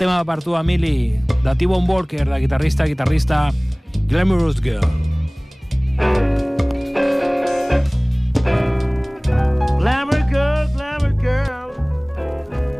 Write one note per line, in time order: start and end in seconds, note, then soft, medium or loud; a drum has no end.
0.19 closed hi-hat medium
0.41 closed hi-hat medium
0.66 0.85 C#2 medium
0.86 1.28 B1 medium
0.86 closed hi-hat medium
1.29 1.94 B1 medium
1.29 kick loud
1.29 cross-stick loud
1.29 closed hi-hat medium
1.51 closed hi-hat soft
1.75 closed hi-hat medium
1.98 closed hi-hat medium
2.18 2.61 C#2 medium
2.18 closed hi-hat medium
2.62 2.84 C#2 medium
2.62 closed hi-hat medium
2.86 closed hi-hat medium
3.06 3.70 B1 medium
3.06 kick loud
3.06 cross-stick loud
3.06 closed hi-hat medium
3.28 closed hi-hat medium
3.50 open hi-hat medium
3.72 closed hi-hat medium
3.94 4.79 G#1 medium
3.94 closed hi-hat medium
4.39 closed hi-hat medium
4.82 5.25 D#2 loud
4.82 kick loud
4.82 cross-stick loud
4.82 closed hi-hat medium
5.04 closed hi-hat soft
5.28 open hi-hat soft
5.51 closed hi-hat medium
5.71 6.13 C2 medium
5.71 closed hi-hat medium
6.15 6.37 G#1 medium
6.15 closed hi-hat medium
6.39 closed hi-hat medium
6.59 kick loud
6.59 cross-stick loud
6.59 closed hi-hat medium
6.81 closed hi-hat soft
7.03 open hi-hat medium
7.25 closed hi-hat soft
7.47 closed hi-hat medium
7.47 crash medium
7.71 7.91 C#2 loud
7.92 8.34 B1 medium
7.92 closed hi-hat medium
8.35 9.00 B1 loud
8.35 kick loud
8.35 snare loud
8.35 closed hi-hat loud
8.57 closed hi-hat soft
8.80 closed hi-hat medium
9.04 closed hi-hat soft
9.24 9.66 C#2 loud
9.24 closed hi-hat medium
9.68 9.90 C#2 loud
9.68 closed hi-hat medium
9.92 closed hi-hat medium
10.12 10.76 B1 loud
10.12 kick loud
10.12 snare loud
10.12 closed hi-hat medium
10.34 closed hi-hat medium
10.56 open hi-hat medium
10.78 closed hi-hat medium
11.00 11.48 G#1 loud
11.00 closed hi-hat medium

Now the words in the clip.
tema per tu, Emili, de T-Bone Walker, de guitarrista a guitarrista, Glamorous Girl. Glamour girl, glamour girl,